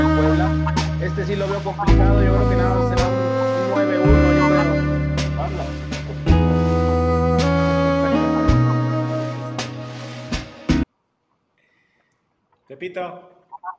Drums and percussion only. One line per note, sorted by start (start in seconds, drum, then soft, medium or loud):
0.76 brush sweep soft
0.76 snare soft
0.76 hi-hat pedal medium
1.87 brush sweep soft
1.87 snare soft
2.97 brush sweep soft
2.97 snare medium
2.97 hi-hat pedal medium
4.07 brush sweep soft
5.18 brush sweep soft
5.18 snare medium
5.18 hi-hat pedal soft
5.91 snare soft
6.27 brush sweep soft
6.27 snare soft
7.38 brush sweep soft
7.38 snare soft
7.38 hi-hat pedal medium
8.48 brush sweep soft
8.48 snare soft
9.58 brush sweep soft
9.58 snare soft
9.58 hi-hat pedal medium
10.32 snare soft
10.69 brush sweep soft
10.69 snare soft